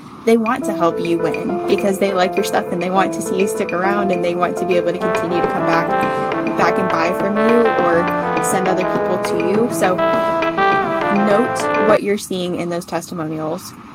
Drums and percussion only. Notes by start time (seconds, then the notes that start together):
0.46 claves
1.05 claves
1.34 claves
1.78 claves
2.37 claves
2.81 claves
3.40 claves
3.69 claves
4.13 claves
4.71 claves
5.15 high bongo, high conga, claves
5.29 high conga
5.44 high bongo, high conga
5.58 high bongo, high conga
5.73 high bongo, high conga, claves
5.88 high bongo, high conga
6.02 high bongo, low bongo, high conga, claves
6.17 high bongo, high conga
6.32 high bongo, high conga
6.47 high conga, claves
6.61 high bongo, high conga
6.76 high bongo
6.90 high bongo, high conga
7.05 high bongo, high conga, claves
7.20 high bongo, low bongo, high conga
7.35 high bongo
7.49 high bongo, high conga, claves
7.64 high conga
7.78 high bongo, high conga
7.93 high bongo, high conga
8.08 high bongo, high conga, claves
8.22 high bongo, high conga
8.37 high bongo, low bongo, high conga, claves
8.51 high bongo, high conga
8.66 high bongo, high conga
8.81 high conga, claves
8.95 high bongo, high conga
9.11 high bongo
9.25 high bongo, high conga
9.40 high bongo, high conga, claves
9.54 high bongo, low bongo, high conga
9.69 high bongo, high conga
9.84 high bongo, high conga, claves
9.99 high conga
10.13 high bongo, high conga
10.28 high bongo, high conga
10.42 high bongo, high conga, claves
10.57 high bongo, high conga
10.72 high bongo, low bongo, high conga, claves
10.87 high bongo, high conga
11.01 high bongo, high conga
11.16 high conga, claves
11.30 high bongo, high conga
11.45 high bongo
11.60 high bongo, high conga
11.74 high bongo, high conga, claves
11.89 high bongo, low bongo, high conga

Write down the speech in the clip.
they want to help you win because they like your stuff and they want to see you stick around and they want to be able to continue to come back back and buy from you or send other people to you. So note what you're seeing in those testimonials.